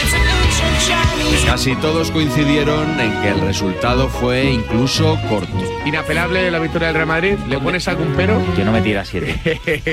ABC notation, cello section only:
X:1
M:2/4
L:1/8
Q:1/4=108
K:B
V:1 name="Cello section" clef=bass
G,,2 A,,2 | B,,2 F,,2 | B,,2 F,,2 | [K:F#] D,2 B,,2 |
C,2 G,,2 | F,,2 D,,2 | C,,2 C,,2 | C, F, E, F, |]